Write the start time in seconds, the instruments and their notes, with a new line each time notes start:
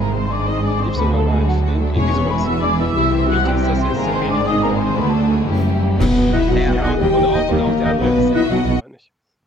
Already playing: double bass section G#1, cello section G#2, harp G#2 C4 C5, viola section G#3, violin section D#4 G#4
0.00 french horn section A#3, violin section A#4, flute section A#5
0.05 harp D#3
0.12 viola section D#3 C4, harp C4, violin section C4 C5, french horn section C4, flute section C6
0.17 violin section C5
0.21 harp D#4
0.29 viola section G#3, french horn section D4, violin section D#4 G#4 D5, harp G#4, flute section D6
0.39 harp C5
0.46 viola section D#3 C4, violin section C4 C5 D#5, french horn section D#4, harp D#5, flute section D#6
0.55 harp G#5
0.62 viola section G#3, french horn section D4, violin section D#4 G#4 D5, harp C5, flute section D6
0.69 harp G#4
0.78 viola section D#3 C4, harp C4, violin section C4 C5, french horn section C4
0.82 flute section C6
0.87 harp D#3
0.95 double bass section D2, cello section D2, harp D3, viola section D3 A3, french horn section B3, violin section F#4 B4, flute section B5
1.04 harp A3
1.12 viola section F#3, french horn section A3, violin section D4 A4, harp D4, flute section A5
1.20 harp F#4
1.29 viola section D3 A3, french horn section G#3, violin section F#4 G#4, flute section G#5
1.36 harp D5
1.45 french horn section F#3, viola section F#3, violin section D4 F#4 A4, harp F#5, flute section F#5
1.53 harp A5
1.61 viola section D3 A3, violin section F#4, harp D5
1.71 harp A4
1.79 viola section F#3, harp D4, violin section D4 A4
1.88 harp A3
1.96 double bass section E1, timpani E2, cello section E2, harp E3, viola section G#3, french horn section C#4, violin section E4 G#4 C#5, flute section C#6
2.05 harp B3
2.12 viola section E3 B3, violin section B3 B4
2.23 harp G#4
2.28 viola section G#3, french horn section B3, violin section E4 G#4 B4, harp B4, flute section B5
2.39 harp E5
2.44 viola section E3 B3, violin section B3 B4 E5, french horn section E4, harp G#5, flute section E6
2.55 harp B5
2.61 viola section G#3, french horn section D4, violin section E4 G#4 D5, harp E5, flute section D6
2.73 harp B4
2.78 viola section E3 B3, violin section B3 B4 E5, french horn section E4, harp E4, flute section E6
2.88 harp B3
2.95 double bass section C2, cello section C3, harp C3, viola section G3, violin section E4
3.04 harp G3
3.12 viola section E3, violin section C4 G4, harp C4
3.21 harp E4
3.28 viola section G3, violin section E4 F#5, french horn section F#4, harp G4, flute section F#6
3.38 harp C5
3.45 viola section E3, french horn section G3, violin section C4 G4, harp E5, flute section G5
3.54 harp G5
3.62 viola section G3, violin section E4, harp C5
3.71 harp G4
3.77 viola section E3, french horn section C4, harp C4, violin section C4 G4 C5, flute section C6
3.86 harp G3
3.95 double bass section G#1, harp G#2, cello section G#2, viola section D#3 G#3, french horn section A#3, violin section C4 G#4 A#4, flute section A#5
4.04 harp D#3
4.12 harp C4, french horn section C4, violin section C5, flute section C6
4.22 harp D#4
4.29 french horn section D4, harp G#4, violin section D5, flute section D6
4.38 harp C5
4.45 viola section D#3 G#3, violin section C4 G#4 D#5, french horn section D#4, harp D#5, flute section D#6
4.62 french horn section A#3, violin section A#4, harp C5, flute section A#5
4.71 harp G#4
4.78 harp C4, french horn section C4, violin section C5, flute section C6
4.88 harp D#3
4.95 double bass section D2, cello section D2, harp D3, viola section D3 A3, french horn section B3, violin section D4 F#4 B4, flute section B5
5.05 harp A3
5.10 french horn section A3, harp D4, flute section A5
5.15 violin section A4
5.21 harp A4
5.29 french horn section G#3, violin section G#4, harp A4, flute section G#5
5.38 harp D5
5.46 double bass section F#1, harp F#2, cello section F#2, viola section E3 A#3, french horn section G3, violin section C#4 E4 G4, flute section G5
5.57 harp C#3
5.64 harp C#4
5.73 harp E4
5.82 harp A#4
5.91 harp C#5
5.98 double bass section B1, tuba B1, harp B2, cello section B2, timpani B2, viola section F#3 F#4, french horn section B3, violin section B4 D#5, flute section B4, concert bass drum, crash
6.16 double bass section B1, tuba B1, cello section B2, viola section B3
6.31 double bass section B1, tuba B1, cello section B2, viola section D#4, french horn section E4, harp F#4, clarinet D#5, flute section E5, violin section E5, oboe F#5
6.49 double bass section B1, tuba B1, cello section B2, viola section F#3, french horn section F#4, harp D#5, violin section F#5, flute section F#5
6.65 double bass section B1, tuba B1, cello section B2, viola section B3, harp D#4
6.83 double bass section B1, tuba B1, cello section B2, harp F#3, viola section D#4, french horn section G#4, clarinet D#5, oboe F#5, flute section G#5, violin section G#5
6.99 double bass section D#2, tuba D#2, harp D#3, cello section D#3, viola section G3 G4, french horn section G4, flute section G5, violin section G5
7.16 double bass section D#2, tuba D#2, cello section D#3, viola section A#3, harp D#4
7.32 double bass section D#2, tuba D#2, cello section D#3, french horn section D#4, viola section D#4, flute section D#5, violin section D#5, clarinet D#5, oboe G5
7.50 tuba D#2, double bass section D#2, cello section D#3, viola section G3, french horn section A#3, flute section A#4, violin section A#4, harp D#5
7.66 double bass section D#2, tuba D#2, cello section D#3, viola section A#3, harp D#4
7.83 double bass section D#2, tuba D#2, cello section D#3, harp A#3, viola section D#4, clarinet D#5, oboe G5
8.00 double bass section B1, tuba B1, cello section B2, harp B2, viola section F#3 F#4, french horn section B3, violin section B4 D#5, flute section B4
8.17 double bass section B1, tuba B1, cello section B2, viola section B3
8.33 double bass section B1, tuba B1, cello section B2, viola section D#4, french horn section E4, harp F#4, clarinet D#5, violin section E5, flute section E5, oboe F#5
8.50 double bass section B1, tuba B1, cello section B2, viola section F#3, french horn section F#4, harp D#5, flute section F#5, violin section F#5
8.66 double bass section B1, tuba B1, cello section B2, viola section B3, harp D#4